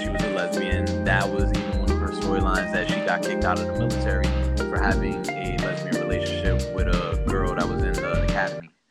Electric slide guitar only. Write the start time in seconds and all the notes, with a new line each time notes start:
Already playing: D#5
0.15 D#5
0.23 D5
0.57 C5
1.90 G#4
2.58 D#5
2.92 D5
3.25 C5
4.60 A#4
5.29 F5
5.63 D#5
5.95 D5
7.30 G4
7.98 D5